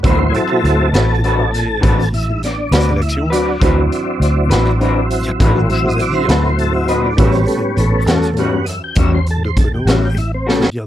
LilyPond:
<<
  \new Staff \with { instrumentName = "Upright piano" } { \time 12/8 \key d \major \tempo 4. = 67 <c' e' fis' b'>1. | <c' e' fis' c''>1. | <cis' fis' g' b'>1. | }
  \new Staff \with { instrumentName = "Tonewheel organ" } { \time 12/8 \key d \major << { c''8 <gis' a'>2. e'8 d'8 d'8 e'8 <fis d'>8~ | <fis d'>2~ <fis d'>8 r4 e''16 dis''16 d''16 c''16 a'16 c''16 a'16 e'16 dis'16 d'16 | e'16 c'16 a16 g16 a8 <gis a>8 r8 <dis'' e''>16 g''16 e''16 c''16 a'16 c''16 a'16 g'16 e'16 g'16 e'16 c'16 a8 | } \\ { <fis c' e'>4. r1 r8 | <fis c' e'>1. | <g b cis'>4. r8 <g b cis' fis'>8 r2. r8 | } >> }
  \new Staff \with { instrumentName = "Clean electric guitar" } { \time 12/8 \key d \major <d c' fis' b'>8 r4 <c' fis' b'>8 <d c' fis' b'>8 r8 <d c' fis' b'>8 r4 <c' fis' b'>8 r8 <c' fis' b'>8 | <d c' fis' b'>8 r4 <c' fis' b'>8 <d c' fis' b'>8 r8 <d c' fis' b'>8 r4 <c' fis' b'>8 r8 <c' fis' b'>8 | <a, g cis' fis'>8 r4 <g cis' fis'>8 <a, g cis' fis'>8 r8 <a, g cis' fis'>8 r4 <g cis' fis'>8 r8 <g cis' fis'>8 | }
  \new Staff \with { instrumentName = "Fingered electric bass" } { \clef bass \time 12/8 \key d \major d,8 r8 d,8 a,,4. a,,4. d,4. | d,8 r8 d,8 a,,4. a,,4. d,4. | a,,8 r8 a,,8 e,4. e,4. a,,4. | }
  \new DrumStaff \with { instrumentName = "Drums" } \drummode { \time 12/8 <hh bd>8 hh8 hh8 <hh sn>8 hh8 hh8 <hh bd>8 hh8 <hh sn>8 <hh sn>8 hh8 hh8 | <hh bd>8 hh8 hh8 <hh sn>8 hh8 hh8 <hh bd>8 hh8 hh8 <hh sn>8 hh8 hh8 | <hh bd>8 hh8 hh8 <hh sn>8 hh8 hh8 <hh bd>8 hh8 <hh bd>8 <hh sn>8 hh8 sn16 sn16 | }
>>